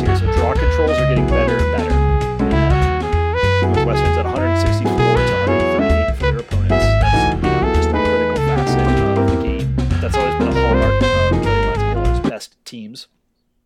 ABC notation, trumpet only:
X:1
M:4/4
L:1/8
Q:"Swing" 1/4=195
K:F#dor
V:1 name="Trumpet"
F A2 B2 d2 z | c B2 A G3 z | E F2 G2 B2 z | A G2 F E3 z |
G B2 c2 e2 z | B z2 e2 g2 z | F A2 B3 A =G- | =G6 z2 |
[K:Fm] z A2 z B c2 c- | c z B2 A F2 z |]